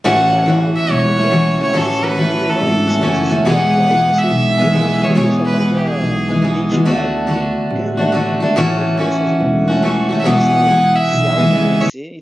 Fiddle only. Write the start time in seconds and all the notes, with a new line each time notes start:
0.04 F#5
0.76 E5
0.91 C#5
1.62 C#5
1.77 A4
2.05 B4
2.49 A4
3.49 F#5
4.17 E5
5.03 C#5
5.16 C#5
5.45 B4
5.76 G4
5.87 G#4
10.20 E5
10.26 F#5
10.95 E5
11.81 C#5